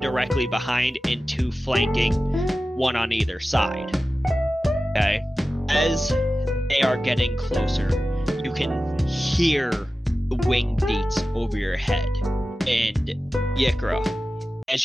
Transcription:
0.00 0.27 A1 medium
0.00 0.21 G3 medium
0.00 0.22 B3 medium
0.00 0.23 F#4 medium
0.00 0.23 A4 medium
0.00 0.30 A4 loud
0.30 0.87 B1 medium
0.30 1.71 B4 loud
0.30 kick medium
0.30 closed hi-hat medium
0.68 shaker soft
0.90 muted upright bass stroke soft
1.04 1.38 D2 medium
1.04 snare loud
1.04 closed hi-hat medium
1.38 1.74 F1 medium
1.38 kick medium
1.38 shaker medium
1.75 2.44 F#1 loud
1.75 2.35 A4 medium
1.75 closed hi-hat loud
1.99 snare soft
2.11 kick medium
2.11 closed hi-hat soft
2.11 shaker medium
2.34 3.28 F#4 medium
2.47 snare loud
2.47 closed hi-hat medium
2.84 shaker soft
3.20 3.76 D2 loud
3.20 kick medium
3.20 closed hi-hat medium
3.28 3.74 E4 medium
3.55 3.83 F#3 medium
3.55 3.84 D4 medium
3.55 3.84 E4 medium
3.55 3.85 C5 loud
3.55 kick medium
3.55 shaker soft
3.79 muted upright bass stroke soft
3.92 4.48 C2 loud
3.92 snare loud
3.92 closed hi-hat medium
4.25 4.29 F#5 medium
4.25 kick medium
4.25 closed hi-hat soft
4.25 shaker soft
4.30 4.65 E5 loud
4.51 muted upright bass stroke soft
4.64 5.33 G1 loud
4.64 5.33 E5 loud
4.64 kick loud
4.64 closed hi-hat medium
5.00 kick loud
5.00 closed hi-hat medium
5.00 shaker medium
5.37 6.06 F#1 medium
5.37 snare loud
5.37 closed hi-hat medium
5.71 6.00 G3 medium
5.71 6.00 B3 medium
5.71 6.01 F#4 medium
5.71 6.02 A4 medium
5.71 shaker soft
5.75 6.11 D5 loud
6.09 6.65 G1 loud
6.09 6.47 C5 medium
6.09 kick medium
6.09 closed hi-hat medium
6.46 6.83 B4 loud
6.46 shaker soft
6.68 muted upright bass stroke soft
6.80 7.16 A1 medium
6.80 7.08 G3 medium
6.80 7.09 B3 medium
6.80 7.10 F#4 medium
6.80 7.16 A4 medium
6.80 7.10 A4 medium
6.80 snare loud
6.80 closed hi-hat medium
7.16 7.52 F1 medium
7.16 7.43 B4 medium
7.16 kick medium
7.16 shaker soft
7.43 7.50 A4 medium
7.51 8.23 F#1 loud
7.51 8.55 E3 medium
7.51 8.56 C4 medium
7.51 8.57 D4 medium
7.51 7.56 B4 medium
7.51 closed hi-hat medium
7.56 8.57 F#4 medium
7.56 7.91 C5 medium
7.78 snare soft
7.89 8.25 B4 medium
7.89 kick loud
7.89 closed hi-hat medium
7.89 shaker medium
8.26 8.95 D2 loud
8.26 9.31 A4 medium
8.26 snare loud
8.26 closed hi-hat medium
8.60 9.64 E3 medium
8.60 9.64 C4 medium
8.60 9.65 D4 medium
8.60 8.71 E4 medium
8.60 shaker soft
8.70 9.69 F#4 medium
8.99 9.54 C2 loud
8.99 kick medium
8.99 closed hi-hat medium
9.33 kick medium
9.33 shaker soft
9.58 muted upright bass stroke soft
9.71 10.05 A1 medium
9.71 snare loud
9.71 closed hi-hat medium
10.06 10.41 F#1 medium
10.06 kick medium
10.06 shaker medium
10.39 10.44 F4 medium
10.39 kick loud
10.39 closed hi-hat medium
10.43 11.12 G1 loud
10.43 10.55 F#4 medium
10.78 11.53 A4 loud
10.78 kick loud
10.78 closed hi-hat medium
10.78 shaker medium
11.15 11.84 F#1 medium
11.15 snare loud
11.15 closed hi-hat medium
11.51 11.85 G4 loud
11.51 shaker soft
11.87 12.43 G1 loud
11.87 13.33 B4 medium
11.87 kick loud
11.87 closed hi-hat medium
12.21 12.50 G3 medium
12.21 12.51 B3 medium
12.21 12.51 F#4 medium
12.21 12.52 A4 medium
12.21 shaker soft
12.46 muted upright bass stroke soft
12.60 12.94 E1 medium
12.60 snare loud
12.60 closed hi-hat medium
12.95 13.30 F#1 medium
12.95 kick medium
12.95 shaker medium
13.32 14.01 G1 loud
13.32 13.87 B4 medium
13.32 closed hi-hat loud
13.56 snare soft
13.68 kick loud
13.68 closed hi-hat medium
13.68 shaker soft
13.92 14.63 A4 medium
14.04 14.63 A1 medium
14.04 snare loud
14.04 closed hi-hat medium
14.41 shaker soft

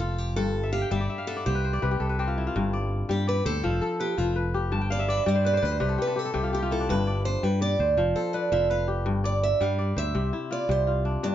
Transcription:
0.00 0.36 F1 medium
0.00 0.41 F3 medium
0.00 0.69 F4 medium
0.00 0.18 A4 medium
0.00 0.45 C5 medium
0.18 0.36 G4 medium
0.36 0.84 G1 medium
0.36 1.51 G2 medium
0.36 0.72 A4 loud
0.63 0.91 E5 medium
0.73 0.90 G4 medium
0.73 0.97 F5 medium
0.82 1.75 G5 medium
0.91 1.07 G1 medium
0.91 1.51 G3 medium
0.91 1.27 G4 medium
0.91 1.09 E5 medium
1.01 1.36 D5 medium
1.10 1.27 E5 medium
1.18 2.18 F5 medium
1.27 1.52 B3 medium
1.27 1.46 A4 medium
1.27 2.34 E5 medium
1.37 1.73 D5 medium
1.46 1.78 C2 medium
1.46 2.15 G4 medium
1.46 1.64 C5 medium
1.55 1.82 B4 medium
1.64 1.88 C5 medium
1.73 2.73 D5 medium
1.82 1.98 C2 medium
1.82 2.60 C3 medium
1.82 2.09 B4 medium
1.91 2.19 G4 medium
2.00 2.47 C2 medium
2.00 3.32 A4 medium
2.09 3.32 B4 medium
2.19 3.99 C4 medium
2.19 3.60 G4 medium
2.28 2.46 F4 medium
2.38 3.70 E4 medium
2.47 3.98 F4 medium
2.56 3.02 G1 medium
2.56 3.69 G2 medium
2.73 3.27 D5 medium
3.09 3.41 G2 medium
3.09 3.69 G3 medium
3.09 3.28 G4 medium
3.27 3.46 B4 medium
3.27 4.38 D5 medium
3.45 3.61 D2 medium
3.45 3.96 A4 loud
3.45 4.06 C5 medium
3.64 3.80 F1 loud
3.64 4.16 F3 loud
3.82 5.13 A4 medium
4.00 4.18 G4 medium
4.00 4.35 B4 medium
4.18 4.72 F1 medium
4.18 4.77 F3 medium
4.18 4.36 F4 medium
4.36 5.41 B4 medium
4.54 5.96 G4 medium
4.72 5.19 G1 medium
4.72 5.86 G2 medium
4.72 5.59 A5 medium
4.81 5.75 G5 medium
4.90 5.10 D5 medium
4.90 5.23 F5 medium
5.00 5.17 E5 medium
5.08 5.28 B4 medium
5.08 5.26 D5 medium
5.17 6.21 E5 medium
5.26 5.58 G2 medium
5.26 5.86 G3 medium
5.26 6.37 D5 medium
5.26 5.45 D5 medium
5.35 5.53 C5 medium
5.45 5.62 B4 medium
5.45 5.56 D5 medium
5.53 5.71 C5 medium
5.53 5.65 D5 medium
5.62 5.78 D2 loud
5.62 5.80 B4 medium
5.62 6.01 C5 loud
5.71 6.90 C5 medium
5.80 5.97 C2 loud
5.80 6.33 C3 loud
5.80 6.40 B4 medium
5.89 6.07 A4 medium
5.98 6.16 G4 medium
5.98 6.19 B4 medium
6.07 6.25 A4 medium
6.16 6.34 G4 medium
6.16 6.55 A4 medium
6.25 7.57 A4 medium
6.34 6.91 C2 medium
6.34 6.94 C3 medium
6.34 6.53 G4 medium
6.43 6.62 F4 medium
6.53 7.94 G4 medium
6.53 6.72 G4 medium
6.62 8.14 F4 medium
6.71 8.04 E4 medium
6.71 6.89 A4 medium
6.80 8.48 D4 medium
6.89 7.36 G1 medium
6.89 8.03 G2 medium
6.89 7.25 B4 loud
7.07 7.61 D5 medium
7.25 7.44 C5 medium
7.43 7.75 G2 medium
7.43 8.03 G3 medium
7.43 7.62 B4 loud
7.61 8.72 D5 medium
7.61 7.95 D5 medium
7.79 7.95 D2 medium
7.79 8.40 C5 medium
7.97 8.13 F1 loud
7.97 8.51 F3 loud
8.16 9.48 A4 medium
8.16 8.33 C5 medium
8.33 8.70 B4 medium
8.33 8.52 D5 loud
8.52 9.06 F1 medium
8.52 9.11 F3 medium
8.52 8.70 E5 medium
8.70 9.93 B4 medium
8.70 8.87 F5 medium
8.88 10.29 G4 medium
9.06 9.53 G1 medium
9.06 10.20 G2 medium
9.24 9.78 D5 medium
9.24 9.43 D5 medium
9.43 9.61 E5 loud
9.61 9.92 G2 medium
9.61 10.20 G3 medium
9.61 9.97 F5 loud
9.79 10.89 D5 medium
9.96 10.12 D2 medium
9.96 11.15 C5 medium
9.96 10.52 E5 loud
10.15 10.31 C2 loud
10.15 10.68 C3 medium
10.33 10.93 E4 medium
10.51 10.87 F4 medium
10.51 10.70 D5 medium
10.69 11.16 C2 medium
10.69 11.28 C3 medium
10.69 10.87 C5 medium
10.87 11.35 F4 medium
11.05 11.35 D4 medium
11.23 11.35 G2 medium
11.23 11.35 D4 medium

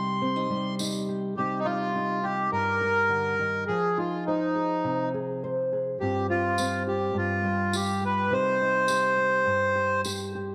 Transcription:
0.00 1.36 C3 medium
0.00 0.49 G3 medium
0.00 0.21 D#4 medium
0.00 1.08 G4 medium
0.00 0.75 C6 medium
0.22 0.36 C4 medium
0.36 0.79 D#4 soft
0.50 1.37 G3 medium
0.79 1.34 D#4 medium
0.79 tambourine medium
1.09 1.34 G4 medium
1.37 2.53 C3 medium
1.37 3.69 G3 medium
1.37 1.65 D#4 medium
1.37 1.60 G4 medium
1.59 1.66 D#4 medium
1.65 1.95 D#4 medium
1.65 2.25 F4 medium
1.96 2.23 D#4 medium
2.23 3.65 D#4 soft
2.23 2.50 G4 medium
2.52 3.68 G2 medium
2.52 3.64 A#4 loud
2.81 3.65 G4 medium
3.09 3.39 D3 medium
3.39 3.68 D#3 medium
3.68 5.97 F3 medium
3.68 3.98 G#4 medium
3.97 5.96 D#4 medium
3.97 4.24 F4 medium
4.26 5.09 D#4 medium
4.26 5.43 C5 medium
4.55 5.13 G#4 medium
4.84 5.96 C3 medium
5.14 5.71 G#4 medium
5.44 5.97 C5 medium
5.73 5.97 G#4 medium
6.00 7.13 G2 medium
6.00 7.44 G3 medium
6.00 6.28 C4 medium
6.00 6.86 F4 medium
6.00 6.27 G4 medium
6.30 6.58 C4 medium
6.30 6.83 F4 medium
6.58 7.16 C4 medium
6.58 tambourine loud
6.87 7.12 F4 soft
6.87 7.17 G4 medium
7.14 8.30 G2 medium
7.14 7.76 F4 medium
7.44 8.30 G3 medium
7.73 8.27 F4 medium
7.73 8.04 G4 medium
7.73 tambourine medium
8.01 8.32 G4 medium
8.05 8.33 B4 medium
8.30 9.46 C3 medium
8.30 10.54 G3 medium
8.30 8.60 D#4 medium
8.30 8.89 G4 medium
8.30 10.01 C5 loud
8.61 10.54 D#4 medium
8.88 9.16 G4 medium
8.88 tambourine loud
9.17 9.74 G4 medium
9.46 10.54 G2 medium
9.75 10.04 G4 medium
10.05 10.34 G4 medium
10.05 tambourine medium
10.35 10.54 G4 medium

